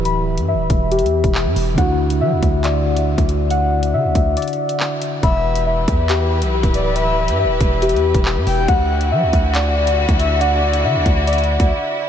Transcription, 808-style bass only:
X:1
M:4/4
L:1/16
Q:1/4=139
K:Em
V:1 name="808-style bass" clef=bass
D,,,3 G,,3/2 D,,,3/2 E,,,3 E,,2 E,,,2 G,, E,,,2 | D,,4 F, D,, D,,6- D,, D,,3- | D,,4 D, D,, D,,2 z8 | E,,,6 E,,4- E,, B,,,2 D,,,3- |
D,,,3 G,,3/2 D,,,3/2 E,,,3 E,,2 E,,,2 G,, E,,,2 | D,,4 F, D,, D,,6- D,, D,,3- | D,,4 D, D,, D,,4- D,, D,, z4 |]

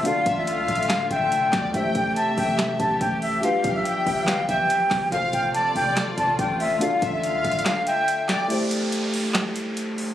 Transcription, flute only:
X:1
M:4/4
L:1/16
Q:1/4=142
K:Am
V:1 name="Flute"
f3 e4- e f2 g6 | e2 g2 a2 g2 z2 a2 g2 e2 | f3 e4- e f2 g6 | f2 g2 a2 g2 z2 a2 g2 e2 |
f3 e4- e f2 g6 | z16 |]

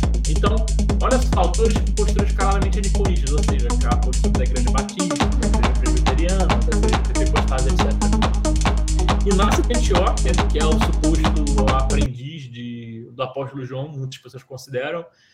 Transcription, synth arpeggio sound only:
X:1
M:4/4
L:1/16
Q:1/4=139
K:none
V:1 name="Synth arpeggio sound" clef=bass
z ^F, z ^G, G, z2 G, G, z B, z2 F, z G, | ^G, z2 G, G, z B, z2 ^F, z G, G, z2 G, | ^G, z B, z2 ^F, z G, G, z B, G, G, z D D | ^G, z G, A, z2 ^D z G, z2 ^F, G, z G, A, |
z2 ^D z ^G, z2 ^F, G, z G, A, z2 D z | ^G, z2 ^F, G, z G, A, z2 ^D z G, z2 F, | ^G, z G, A, z2 ^D z G, z2 G, =D z G, D |]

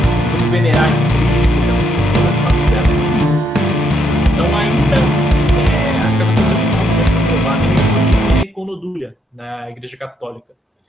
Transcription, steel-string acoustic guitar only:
X:1
M:4/4
L:1/16
Q:1/4=85
K:Dm
V:1 name="Steel-string acoustic guitar"
[B,,D,B,DF]2 [D,B,DF]2 [B,,D,B,DF] [B,DF]2 [B,DF]2 [B,DF]3 [B,,D,B,DF] [B,DF] [D,B,DF] [B,DF] | [D,A,DF]2 [D,A,DF]2 [D,A,DF] [A,DF]2 [A,DF]2 [A,DF]3 [D,A,DF] [A,DF] [D,A,DF] [A,DF] | [A,,E,A,CE]2 [E,A,CE]2 [A,,E,A,CE] [A,CE]2 [A,CE]2 [A,CE]3 [A,,E,A,CE] [A,CE] [E,A,CE] [A,CE] |]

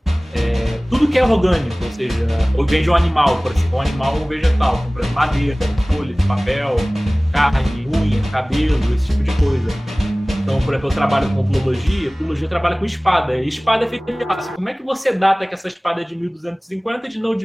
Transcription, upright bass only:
X:1
M:4/4
L:1/8
Q:"Swing" 1/4=206
K:Fdor
V:1 name="Upright bass" clef=bass
E,,2 C,,2 B,,,2 F,,2 | (3D,, C,, A,,, F,,2 _D,,2 E,,2 | C,,2 D,,2 E,,2 F,,2 | =E,,2 D,,2 =A,,,2 ^C,,2 |
=B,,,2 _B,,,2 =B,,,2 ^C,, z | F,,2 G,,2 B,,2 A,,2 | E,,2 D,,2 B,,,2 A,,,2 | G,,,2 B,,,2 C,,2 _D,,2 |
F,,2 B,,2 A,,2 G,,2 | B,, z A,,2 G,,2 F,,2 | E,,8- | E,,8 |]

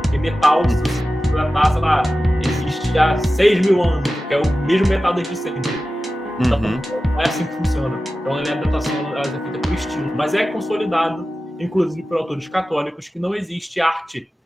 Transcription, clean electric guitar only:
X:1
M:4/4
L:1/16
Q:1/4=75
K:G#dor
V:1 name="Clean electric guitar"
G,, B, F B, D, F B, F, G,, B, F B, D, F B, F, | C, B, E B, G, E B, G, C, B, E B, G, E B, G, | G,, B, D B, D, D B, F, G,, B, D B, D, D B, F, | [G,,D,F,B,D]16 |]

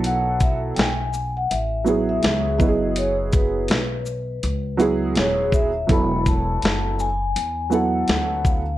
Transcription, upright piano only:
X:1
M:4/4
L:1/8
Q:"Swing 16ths" 1/4=82
K:F#dor
V:1 name="Upright piano"
[F,B,EA]2 z3 [F,B,EG]2 [F,B,EFG]- | [F,B,EFG]2 z3 [F,B,EG]2 z | [F,B,EA]3 z2 [F,B,EA]2 z |]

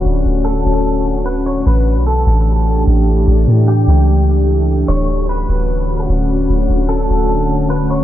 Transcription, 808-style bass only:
X:1
M:4/4
L:1/16
Q:1/4=149
K:D
V:1 name="808-style bass" clef=bass
D,,,2 D,,,4 D,,,8- D,,,2 | A,,,3 B,,,3 A,,,6 A,,,4 | A,,,2 A,,4 C,,8- C,,2 | D,,,6 D,,,6 D,,,4 |
D,,,2 D,,,4 D,,,8- D,,,2 |]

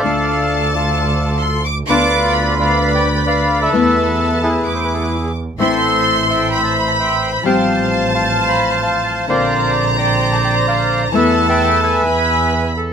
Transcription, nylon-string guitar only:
X:1
M:4/4
L:1/8
Q:1/4=130
K:Ephr
V:1 name="Nylon-string guitar"
[D,A,DF]8 | [D,B,DF]8 | [E,A,B,E]4 z4 | [E,A,CE]8 |
[F,G,CG]8 | [D,_B,CF]8 | [E,A,B,E]4 z4 |]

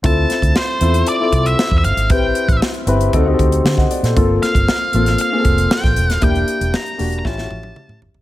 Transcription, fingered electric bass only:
X:1
M:4/4
L:1/16
Q:1/4=116
K:Dm
V:1 name="Fingered electric bass" clef=bass
D,,2 z D,, z2 E,,2 z2 C,,2 z E,, G,,, ^G,,, | A,,,2 z A,,, z2 G,,,2 D,,2 D,,2 D,2 z B,, | G,,,2 z G,,, z2 A,,,2 z2 F,,,2 z A,,, E,,, _E,,, | E,,,2 z E,,, z2 E,,,2 A,,,2 A,,,2 z A,, G,,, ^G,,, |]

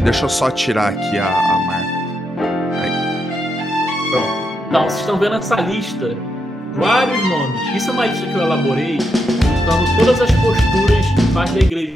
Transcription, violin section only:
X:1
M:4/4
L:1/16
Q:1/4=102
K:F
V:1 name="Violin section"
z6 f2 a3 a3 z2 | z2 g4 f2 a2 _d'4 z2 | z12 z2 d'2 | c' b2 b g4 g6 z2 |
a6 a8 z2 |]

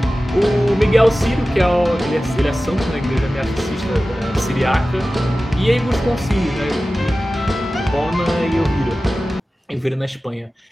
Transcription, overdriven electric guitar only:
X:1
M:4/4
L:1/8
Q:"Swing" 1/4=153
K:Amix
V:1 name="Overdriven electric guitar" clef=bass
[E,,B,,] [E,,B,,] [E,,C,] [E,,C,] [E,,D,] [E,,D,] [E,,C,] [E,,C,] | [D,A,] [D,A,] [D,B,] [D,B,] [D,=C] [D,C] [D,B,] [D,B,] | [A,,E,] [A,,E,] [A,,F,] [A,,F,] [A,,G,] [A,,G,] [A,,F,] [A,,F,] | [E,,B,,] [E,,B,,] [E,,C,] [E,,C,] [E,,D,] [E,,D,] [E,,C,] [E,,C,] |
[A,,E,] [A,,E,] [A,,F,] [A,,F,] [A,,G,] [A,,G,] [A,,F,] [A,,F,] | [A,,E,] [A,,E,] [A,,F,] [A,,F,] [A,,G,] [A,,G,] [A,,F,] [A,,F,] |]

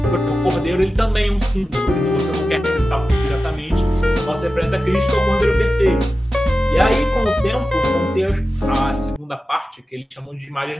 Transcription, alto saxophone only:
X:1
M:4/4
L:1/8
Q:"Swing" 1/4=131
K:Fphr
V:1 name="Alto saxophone"
=D4 z3 A | =G3 B =A G2 z | z B =A3 d c B- | B z2 d c3 e |
d c2 z4 z |]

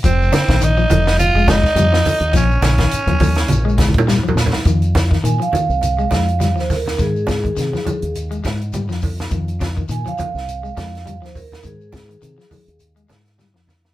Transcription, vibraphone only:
X:1
M:4/4
L:1/16
Q:"Swing 16ths" 1/4=103
K:Fm
V:1 name="Vibraphone"
z16 | z16 | z4 a f8 c B2 | A8 z8 |
z4 a f8 c B2 | A8 z8 |]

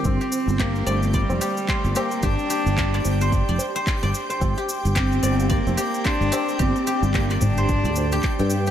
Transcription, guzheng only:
X:1
M:4/4
L:1/16
Q:"Swing 16ths" 1/4=110
K:Gm
V:1 name="Guzheng"
z G3 G2 d2 d2 G z c2 G2 | G z G z2 d z c z d z c z d z c | z G3 G2 d2 d2 G z c2 G2 | G z G z2 d z c z d z G z g z G |]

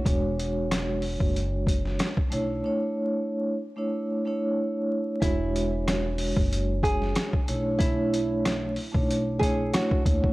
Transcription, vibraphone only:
X:1
M:4/4
L:1/16
Q:"Swing 16ths" 1/4=93
K:Emix
V:1 name="Vibraphone"
[G,DFc]12- [G,DFc] z [A,DEc]2 | [A,DEc]6 z [A,DEc]3 [A,DEc]6 | [G,DFc]12- [G,DFc] z [A,DEc]2 | [A,DEc]6 z [A,DEc]3 [A,DEc]6 |]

